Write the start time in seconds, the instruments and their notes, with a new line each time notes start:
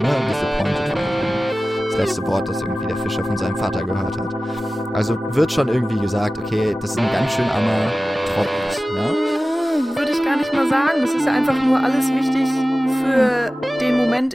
Already playing: tonewheel organ D3 A3 C4 E4 F4
0.04 lead electric guitar G4 E5
0.26 tonewheel organ A2 C4 E4 G4 C5
0.33 lead electric guitar A4 D5
0.65 lead electric guitar A4 D5
0.95 lead electric guitar E4 C5
1.23 lead electric guitar E4 C5
1.52 lead electric guitar A4
3.89 tonewheel organ A2 C4 E4 G4 B4
6.97 lead electric guitar G4 E5
7.24 lead electric guitar G4 E5
7.50 tonewheel organ C4 D#4 F4 A4
7.55 lead electric guitar B4 D5
7.82 tonewheel organ D4 E4 G#4 B4
7.87 lead electric guitar B4 D5
8.16 lead electric guitar B4 D5
8.46 lead electric guitar B4 D5
8.78 lead electric guitar G#4
9.97 lead electric guitar D5
10.13 lead electric guitar E4
10.29 lead electric guitar D4
10.42 lead electric guitar D5
10.54 lead electric guitar E4
10.71 lead electric guitar D4
10.87 lead electric guitar D5
11.05 lead electric guitar E4
11.16 tonewheel organ D3 C4 E4 F4 A4, lead electric guitar D4
11.50 lead electric guitar C4
13.63 lead electric guitar D5